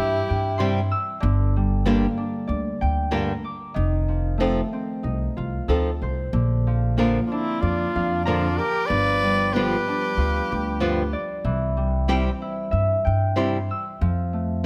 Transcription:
0.00 0.18 G2 medium
0.00 1.27 E3 medium
0.00 1.27 G3 medium
0.00 2.31 C4 medium
0.00 0.92 E4 medium
0.00 2.26 E4 medium
0.00 0.92 G4 medium
0.00 0.22 A4 medium
0.00 0.35 C5 medium
0.00 1.66 E5 medium
0.29 0.90 G2 medium
0.29 1.84 G5 medium
0.58 0.79 C3 medium
0.58 0.79 G3 loud
0.58 0.79 C4 medium
0.58 0.79 E4 medium
0.58 0.79 G4 medium
0.58 1.88 C6 loud
0.91 2.05 E6 medium
1.20 2.05 G1 loud
1.20 3.80 D3 loud
1.56 3.80 G3 medium
1.86 2.05 G2 medium
1.86 2.05 D3 medium
1.86 2.06 G3 medium
1.86 4.44 A#3 medium
1.86 2.06 A#3 medium
1.86 2.06 D4 medium
1.86 2.06 G4 loud
2.17 3.80 D4 medium
2.47 2.70 D2 medium
2.47 3.80 D5 medium
2.81 3.43 D2 medium
2.81 4.36 G5 medium
3.11 3.32 G2 medium
3.11 3.31 D3 medium
3.11 3.32 G3 medium
3.11 3.32 A#3 medium
3.11 3.32 D4 medium
3.11 3.32 G4 medium
3.11 4.44 A#5 medium
3.44 3.80 D6 medium
3.74 4.59 F1 medium
3.74 6.38 D#3 medium
4.08 6.38 F3 medium
4.38 4.60 F3 medium
4.38 7.03 A3 medium
4.38 4.60 C4 loud
4.38 4.60 D#4 medium
4.38 4.61 A4 medium
4.73 7.73 C4 medium
5.03 5.26 C2 medium
5.03 6.39 D#4 medium
5.37 5.58 C2 medium
5.37 7.89 F4 medium
5.68 5.99 D2 medium
5.68 5.89 F3 medium
5.68 5.89 C4 medium
5.68 5.90 D#4 medium
5.68 7.03 A4 medium
5.68 5.90 A4 medium
6.02 6.30 C2 medium
6.02 8.00 C5 medium
6.33 7.17 A#1 loud
6.33 8.96 D3 medium
6.67 8.89 F3 medium
6.97 7.18 A#2 medium
6.97 7.18 D3 medium
6.97 7.19 F3 medium
6.97 9.59 A#3 medium
6.97 7.19 A#3 medium
6.97 7.19 D4 loud
6.97 7.19 A#4 loud
7.27 7.35 D4 soft
7.27 7.34 F4 soft
7.32 7.62 C4 medium
7.32 9.87 D4 medium
7.32 7.63 E4 medium
7.61 7.84 F2 medium
7.61 8.24 D4 medium
7.61 8.24 F4 medium
7.61 9.47 D5 medium
7.96 8.57 F2 medium
7.96 9.62 F5 medium
8.25 8.47 A#2 medium
8.25 8.47 D3 medium
8.25 8.47 F3 medium
8.25 8.47 A#3 medium
8.25 8.59 D4 medium
8.25 8.47 D4 medium
8.25 8.59 F4 medium
8.25 8.47 A#4 medium
8.25 9.59 A#5 loud
8.58 8.89 G4 medium
8.58 8.88 A#4 loud
8.58 9.80 D6 medium
8.86 9.73 G1 loud
8.86 11.51 F3 medium
8.86 9.55 B4 medium
8.86 9.55 D5 medium
9.23 11.51 G3 medium
9.53 9.75 G2 medium
9.53 9.75 D3 medium
9.53 9.75 F3 medium
9.53 12.14 B3 medium
9.53 9.75 B3 medium
9.53 9.75 F4 medium
9.53 11.15 G4 medium
9.53 9.75 G4 medium
9.53 11.15 B4 medium
9.88 12.68 D4 medium
10.17 10.39 D2 medium
10.17 11.51 F4 medium
10.51 11.13 D2 medium
10.51 12.86 G4 medium
10.80 11.01 G2 medium
10.80 11.01 D3 medium
10.80 11.01 F3 medium
10.80 11.02 B3 medium
10.80 11.02 F4 medium
10.80 11.02 G4 medium
10.80 12.14 B4 medium
11.13 12.98 D5 medium
11.45 12.27 C2 medium
11.45 14.06 E3 medium
11.77 14.06 G3 medium
12.08 12.29 C3 loud
12.08 12.29 G3 medium
12.08 14.63 C4 medium
12.08 12.29 C4 loud
12.08 12.29 E4 loud
12.08 12.29 G4 medium
12.42 14.07 E4 medium
12.71 12.95 G2 medium
12.71 14.07 E5 medium
13.05 13.68 G2 medium
13.05 14.60 G5 medium
13.36 13.57 C3 medium
13.36 13.57 G3 medium
13.36 13.56 C4 medium
13.36 13.57 E4 medium
13.36 13.57 G4 medium
13.36 14.66 C6 medium
13.71 14.07 E6 medium
14.01 14.66 F2 medium
14.01 14.66 F3 medium
14.33 14.66 A3 medium

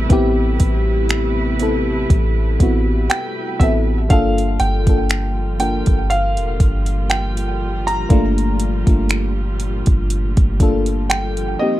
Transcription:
0.00 4.06 C3 medium
0.00 4.06 G3 medium
0.00 4.06 A3 medium
0.00 0.09 B3 medium
0.00 0.11 C4 medium
0.00 0.12 E4 medium
0.00 4.06 E4 medium
0.00 1.63 A4 medium
0.00 4.06 B4 medium
0.09 0.58 A1 loud
0.09 1.14 B3 loud
0.09 1.15 C4 medium
0.09 1.15 E4 loud
0.09 1.16 G4 loud
0.09 kick loud
0.09 closed hi-hat medium
0.60 2.06 A1 loud
0.60 kick medium
0.60 closed hi-hat medium
1.09 finger snap loud
1.09 closed hi-hat medium
1.59 2.31 B3 medium
1.59 2.31 C4 medium
1.59 2.32 E4 medium
1.59 2.32 A4 medium
1.59 closed hi-hat medium
2.10 2.58 A1 loud
2.10 kick loud
2.10 closed hi-hat medium
2.60 3.08 A1 loud
2.60 3.31 B3 medium
2.60 3.31 C4 medium
2.60 3.32 E4 medium
2.60 3.32 F#4 medium
2.60 kick medium
2.60 closed hi-hat medium
3.10 3.61 G5 medium
3.10 finger snap loud
3.10 closed hi-hat medium
3.60 4.08 A1 loud
3.60 3.96 B3 medium
3.60 3.96 C4 medium
3.60 3.97 E4 medium
3.60 3.97 A4 medium
3.60 3.71 E5 medium
3.60 kick loud
3.60 closed hi-hat medium
4.09 4.58 G1 loud
4.09 11.79 A#2 medium
4.09 11.79 F3 medium
4.09 11.79 G3 medium
4.09 4.62 A#3 medium
4.09 4.62 D4 medium
4.09 11.56 F4 medium
4.09 4.63 F4 medium
4.09 4.63 A4 loud
4.09 4.62 F5 medium
4.09 kick loud
4.09 closed hi-hat medium
4.38 closed hi-hat medium
4.60 4.86 G1 loud
4.60 5.56 G5 medium
4.60 closed hi-hat medium
4.86 5.83 G1 loud
4.86 5.39 A#3 medium
4.86 5.39 D4 medium
4.86 5.40 F4 medium
4.86 5.40 A4 medium
4.86 kick medium
4.86 closed hi-hat soft
5.09 finger snap loud
5.09 closed hi-hat medium
5.59 6.99 A#3 medium
5.59 7.00 D4 medium
5.59 7.00 F4 medium
5.59 7.01 A#4 medium
5.59 6.12 G5 medium
5.59 closed hi-hat medium
5.86 6.39 G1 loud
5.86 kick medium
5.86 closed hi-hat medium
6.10 7.13 F5 medium
6.10 closed hi-hat medium
6.37 6.59 F1 loud
6.37 closed hi-hat soft
6.60 8.06 G1 loud
6.60 kick medium
6.60 closed hi-hat medium
6.86 closed hi-hat soft
7.10 7.89 G5 medium
7.10 finger snap loud
7.10 closed hi-hat medium
7.37 closed hi-hat medium
7.87 10.83 A#5 loud
7.87 closed hi-hat medium
8.09 8.84 G1 loud
8.09 8.63 A3 loud
8.09 8.62 A#3 loud
8.09 8.63 D4 medium
8.09 8.63 F4 medium
8.09 kick loud
8.09 closed hi-hat medium
8.38 closed hi-hat medium
8.60 closed hi-hat medium
8.86 9.83 G1 loud
8.86 10.08 A3 medium
8.86 10.06 A#3 medium
8.86 10.07 D4 medium
8.86 10.08 F4 medium
8.86 kick medium
8.86 closed hi-hat soft
9.09 finger snap loud
9.09 closed hi-hat medium
9.60 closed hi-hat medium
9.86 10.35 G1 medium
9.86 kick medium
9.86 closed hi-hat medium
10.10 closed hi-hat medium
10.37 11.56 G1 medium
10.37 kick medium
10.37 closed hi-hat soft
10.60 11.58 A#3 medium
10.60 11.60 D4 medium
10.60 11.61 F4 medium
10.60 11.61 A4 medium
10.60 kick medium
10.60 closed hi-hat medium
10.86 closed hi-hat soft
11.10 11.61 G5 medium
11.10 finger snap loud
11.10 closed hi-hat medium
11.37 closed hi-hat medium
11.59 11.79 D#3 medium
11.59 11.79 A#3 medium
11.59 11.79 C4 medium
11.59 11.79 D#4 medium
11.59 11.79 G4 medium
11.59 11.79 D#5 medium

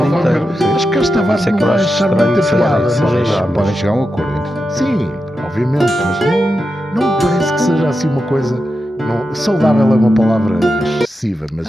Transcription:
0.00 1.16 G2 medium
0.00 0.58 E3 medium
0.00 3.59 G3 soft
0.00 0.60 G4 soft
0.59 1.16 E3 medium
0.59 1.20 G4 loud
1.00 1.58 F4 medium
1.19 3.58 G2 medium
1.60 2.18 D4 medium
1.78 2.37 D3 medium
2.19 4.54 D4 loud
2.38 2.96 D3 medium
2.98 4.16 D3 medium
3.58 5.95 G2 medium
4.17 4.75 D3 medium
4.55 5.79 D4 soft
4.76 5.36 D3 medium
5.37 6.57 D3 medium
5.76 5.87 E4 medium
5.80 6.59 F4 loud
5.87 5.98 G4 soft
5.98 8.36 G2 medium
5.98 6.19 G4 medium
6.21 7.00 A#4 loud
6.58 7.17 D3 medium
6.97 7.20 D4 soft
6.97 7.80 G4 medium
7.18 7.76 D3 medium
7.18 7.39 F4 medium
7.40 7.59 D4 medium
7.59 8.39 B3 loud
7.78 8.16 D3 medium
8.18 8.99 D3 soft
8.40 10.79 D2 medium
8.99 10.20 D3 medium
9.38 10.60 D4 soft
9.60 10.20 A2 medium
9.60 10.78 A3 soft
10.21 11.05 D3 medium
10.62 10.80 F4 loud
10.80 11.05 D2 medium
10.80 11.00 F4 medium
11.01 11.05 A#4 loud

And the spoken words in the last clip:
Romeo. Acho que Carlos Tavares é que não vai achar muita piada. mas-. Podem chegar a um acordo, entretanto. Sim, obviamente, mas não, não me parece que seja assim uma coisa. Não, saudável é uma palavra excessiva, mas.